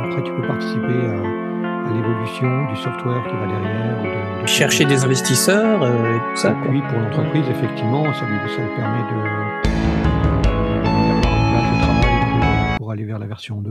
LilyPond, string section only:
\new Staff \with { instrumentName = "String section" } { \time 4/4 \key a \major \tempo 4 = 75 << { f1 | <fis a'>1 | <e gis'>1 | e1 | } \\ { c'1 | cis'1~ | cis'1 | cis'1 | } >> }